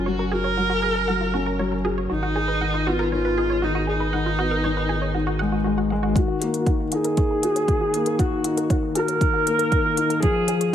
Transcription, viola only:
0.08 F#4
0.33 A#4
2.13 D#4
2.88 F4
3.12 F4
3.64 D#4
3.89 D#4
6.16 F#4
6.92 G#4
8.19 F#4
8.95 A#4
10.23 G#4

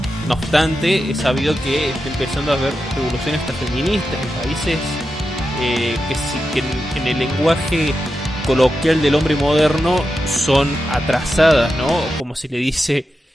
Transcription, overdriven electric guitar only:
1.37 A3 A4
1.56 C4 C5
1.95 F4 F5
2.34 G4 G5
2.91 F4 F5
3.29 E4 E5
3.49 D4 D5
3.68 C4 C5
4.44 B3 B4
4.63 D4 D5
5.02 F#4 F#5
5.41 A4 A5
5.82 G5
5.97 A4 A5
6.36 E4 E5
6.55 F#4 F#5
6.72 F#4 F#5
8.07 D4 D5
8.47 E4 E5
8.84 D4 D5
9.03 B3 B4
11.13 D4 D5
11.53 D#4 D#5
11.90 D4 D5
12.09 A#3 A#4

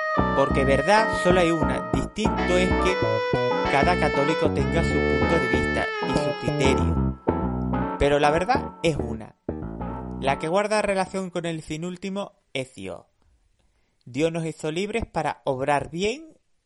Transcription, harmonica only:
Already playing: D#5
0.16 D5
0.48 D#5
2.38 E4 F#4 A4
2.80 D5
2.89 B4
3.33 B4
3.65 E4 F#4 A4
4.28 B4
4.60 A4
5.96 G#4

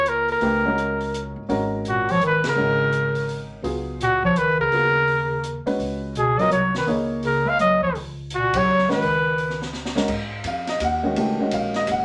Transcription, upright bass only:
Already playing: C#2
0.41 C#2
1.36 G1
1.49 G#1
2.56 G#1
3.62 C#2
4.71 D#2
5.66 D#2
5.78 C#2
6.50 C2
6.86 C#2
7.81 D2
7.94 C#2
8.89 G#2
9.01 C#2
10.08 G#2
10.43 F2
10.80 D#2
11.15 C#2
11.39 muted upright bass stroke
11.51 A#1
11.88 F#1

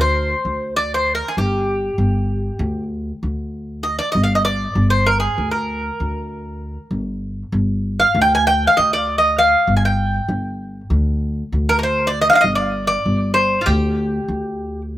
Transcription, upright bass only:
Already playing: D2
0.45 D2
1.37 G1
1.98 G1
2.59 D2
3.23 D2
4.15 G1
4.75 G1
5.38 D2
6.00 D2
6.91 G1
7.52 G1
8.15 D2
8.78 D2
9.67 G1
10.29 G1
10.90 D2
11.52 D2
12.44 G1
13.06 G1
13.67 D2
14.28 D2

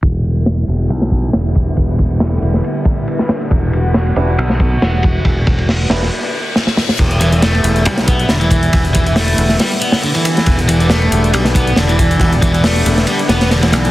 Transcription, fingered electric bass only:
0.03 E1
0.68 E1
0.90 B1
1.34 E1
1.77 E1
2.42 E1
3.51 E1
4.17 E1
4.38 B1
4.82 E1
5.25 E1
5.90 E1
6.99 E1
7.64 E1
7.86 B1
8.30 E1
8.74 E1
9.38 E1
10.47 E1
11.12 E1
11.34 B1
11.77 E1
12.20 E1
12.86 E1
13.29 E1
13.73 B1

